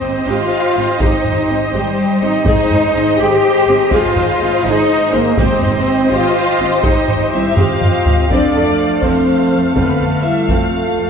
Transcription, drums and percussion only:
1.00 taiko
1.25 taiko low-mid
2.46 taiko
2.70 taiko low-mid
3.91 taiko
4.16 taiko low-mid
5.38 taiko
5.62 taiko low-mid
6.83 taiko
7.08 taiko low-mid
7.57 taiko low-mid
7.81 taiko low-mid
8.06 taiko low
8.30 taiko
9.03 taiko
9.76 taiko
10.49 taiko

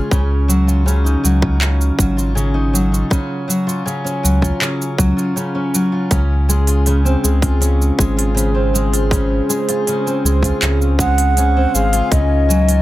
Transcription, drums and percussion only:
0.11 kick, shaker
0.50 shaker
0.69 shaker
0.88 shaker
1.06 shaker
1.25 shaker
1.42 kick
1.61 clap, shaker
1.81 shaker
1.99 kick, shaker
2.19 shaker
2.37 shaker
2.75 shaker
2.94 shaker
3.11 kick, shaker
3.50 shaker
3.69 shaker
3.88 shaker
4.07 shaker
4.25 shaker
4.42 kick, shaker
4.62 clap, shaker
4.82 shaker
4.98 kick, shaker
5.19 shaker
5.37 shaker
5.75 shaker
6.11 kick, open hi-hat, shaker
6.50 shaker
6.67 open hi-hat, shaker
6.86 open hi-hat, shaker
7.06 shaker
7.25 shaker
7.42 kick, open hi-hat, shaker
7.62 open hi-hat, shaker
7.82 shaker
7.99 kick, shaker
8.19 open hi-hat
8.37 open hi-hat, shaker
8.75 shaker
8.94 open hi-hat, shaker
9.11 kick, open hi-hat, shaker
9.50 shaker
9.69 open hi-hat, shaker
9.87 open hi-hat, shaker
10.07 shaker
10.26 shaker
10.43 kick, open hi-hat, shaker
10.62 clap, open hi-hat, shaker
10.82 shaker
10.99 kick, shaker
11.18 open hi-hat, shaker
11.37 open hi-hat, shaker
11.75 shaker
11.93 open hi-hat, shaker
12.12 kick, open hi-hat, shaker
12.50 shaker
12.69 open hi-hat, shaker

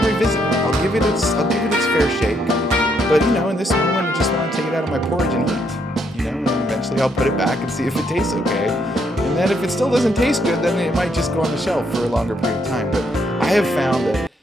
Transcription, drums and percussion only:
0.02 kick, snare, ride bell, tambourine
0.23 kick, ride bell, tambourine
0.51 snare, ride bell, tambourine
0.73 kick, clap, ride bell, tambourine
1.00 kick, snare, ride bell, tambourine
1.22 kick, ride bell, tambourine
1.50 snare, ride bell, tambourine
1.72 clap, ride bell, tambourine
2.00 kick, snare, ride bell, tambourine
2.22 kick, ride bell, tambourine
2.49 snare, ride bell, tambourine
2.71 kick, clap, ride bell, tambourine
2.99 kick, snare, ride bell, tambourine
3.21 kick, snare, crash
3.70 kick, snare
4.20 kick, snare, crash
4.54 snare
4.87 floor tom
5.03 floor tom
5.19 kick, closed hi-hat
5.47 snare, closed hi-hat
5.69 closed hi-hat
5.96 snare, closed hi-hat
6.19 kick, closed hi-hat
6.46 snare, closed hi-hat
6.69 closed hi-hat
6.97 snare, closed hi-hat
7.18 kick, closed hi-hat
7.46 snare, closed hi-hat
7.68 closed hi-hat
7.95 snare, closed hi-hat
8.18 kick, closed hi-hat
8.46 snare, closed hi-hat
8.68 closed hi-hat
8.96 snare, closed hi-hat
9.17 kick, crash
9.45 snare, closed hi-hat
9.67 closed hi-hat
9.95 snare, closed hi-hat
10.17 kick, closed hi-hat
10.44 snare, closed hi-hat
10.67 closed hi-hat
10.94 kick, snare, closed hi-hat
11.16 kick, closed hi-hat
11.43 snare, closed hi-hat
11.66 closed hi-hat
11.93 snare, closed hi-hat
12.16 kick, closed hi-hat
12.43 snare, closed hi-hat
12.65 closed hi-hat
12.93 kick, snare, closed hi-hat
13.14 kick, closed hi-hat
13.42 snare, closed hi-hat
13.64 closed hi-hat
13.92 snare, closed hi-hat
14.14 kick, closed hi-hat

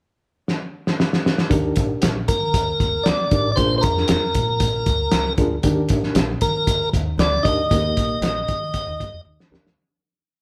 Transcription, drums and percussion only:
0.48 snare
0.87 snare
1.00 snare
1.13 snare
1.26 snare
1.38 snare
1.51 kick, closed hi-hat
1.76 kick, closed hi-hat
2.02 snare, closed hi-hat
2.28 kick, closed hi-hat
2.54 kick, closed hi-hat
2.80 kick, closed hi-hat
3.06 snare, closed hi-hat
3.31 kick, closed hi-hat
3.57 kick, closed hi-hat
3.83 kick, closed hi-hat
3.97 snare
4.08 snare, closed hi-hat
4.35 kick, closed hi-hat
4.60 kick, closed hi-hat
4.86 kick, closed hi-hat
5.12 snare, closed hi-hat
5.38 kick, closed hi-hat
5.63 kick, closed hi-hat
5.89 kick, closed hi-hat
6.03 snare
6.15 snare, closed hi-hat
6.41 kick, closed hi-hat
6.67 kick, closed hi-hat
6.94 kick, closed hi-hat
7.19 snare, closed hi-hat
7.45 kick, closed hi-hat
7.71 kick, closed hi-hat
7.97 kick, closed hi-hat
8.22 snare, closed hi-hat
8.48 kick, closed hi-hat
8.74 kick, closed hi-hat
9.00 kick, closed hi-hat
9.40 snare
9.54 snare
9.67 snare

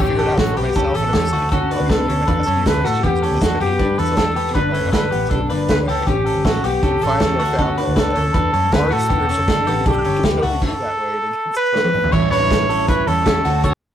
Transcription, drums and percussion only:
0.19 open hi-hat
0.37 kick, snare, closed hi-hat
0.57 open hi-hat
0.75 kick, closed hi-hat
0.95 open hi-hat
1.13 kick, snare, closed hi-hat
1.33 open hi-hat
1.52 kick, closed hi-hat
1.71 open hi-hat
1.90 kick, snare, closed hi-hat
2.09 open hi-hat
2.28 kick, closed hi-hat
2.47 open hi-hat
2.66 kick, snare, closed hi-hat
2.85 open hi-hat
3.04 kick, closed hi-hat
3.23 open hi-hat
3.41 kick, snare, closed hi-hat
3.61 open hi-hat
3.79 kick, closed hi-hat
3.99 open hi-hat
4.17 kick, snare, closed hi-hat
4.36 open hi-hat
4.55 kick, closed hi-hat
4.74 open hi-hat
4.93 kick, snare, closed hi-hat
5.12 open hi-hat
5.31 kick, closed hi-hat
5.50 open hi-hat
5.69 kick, snare, closed hi-hat
5.89 open hi-hat
6.07 kick, closed hi-hat
6.26 open hi-hat
6.45 kick, snare, closed hi-hat
6.64 open hi-hat
6.83 kick, closed hi-hat
7.02 open hi-hat
7.20 kick, snare, closed hi-hat
7.40 open hi-hat
7.59 kick, closed hi-hat
7.78 open hi-hat
7.96 kick, snare, closed hi-hat
8.15 open hi-hat
8.34 kick, closed hi-hat
8.54 open hi-hat
8.72 kick, snare, closed hi-hat
8.92 open hi-hat
9.10 kick, closed hi-hat
9.29 open hi-hat
9.48 kick, snare, closed hi-hat
9.67 open hi-hat
9.86 kick, closed hi-hat
10.04 open hi-hat
10.23 kick, snare, closed hi-hat
10.43 open hi-hat
10.62 kick, crash
11.75 snare
11.85 high tom
11.94 mid tom
12.04 floor tom
12.13 kick, crash
12.32 open hi-hat
12.51 kick, snare, closed hi-hat
12.70 open hi-hat
12.88 kick, closed hi-hat
13.07 open hi-hat
13.26 kick, snare, closed hi-hat
13.45 open hi-hat
13.64 kick, closed hi-hat

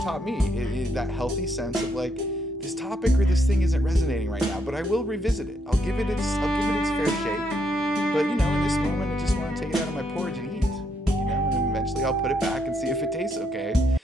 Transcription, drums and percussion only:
0.40 kick, closed hi-hat
0.85 closed hi-hat
1.29 closed hi-hat
1.73 snare, closed hi-hat
2.18 closed hi-hat
2.63 closed hi-hat
3.06 kick, closed hi-hat
3.51 closed hi-hat
3.95 kick, closed hi-hat
4.40 snare, closed hi-hat
4.84 closed hi-hat
5.28 kick, closed hi-hat
5.72 kick, closed hi-hat
6.17 closed hi-hat
6.61 closed hi-hat
7.05 snare, closed hi-hat
7.50 closed hi-hat
7.95 closed hi-hat
8.39 kick, closed hi-hat
8.84 closed hi-hat
9.28 kick, closed hi-hat
9.72 snare, closed hi-hat
10.18 closed hi-hat
10.62 kick, closed hi-hat
11.07 kick, closed hi-hat
11.51 closed hi-hat
11.96 closed hi-hat
12.40 snare, closed hi-hat
12.85 closed hi-hat
13.31 closed hi-hat
13.75 kick, closed hi-hat

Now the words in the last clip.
taught me. It, it, that healthy sense of like, this topic or this thing isn't resonating right now, but I will revisit it. I'll give it its I'll give it its fair shake. But you know, in this moment, I just want to take it out of my porridge and eat you know, and eventually I'll put it back and see if it tastes okay.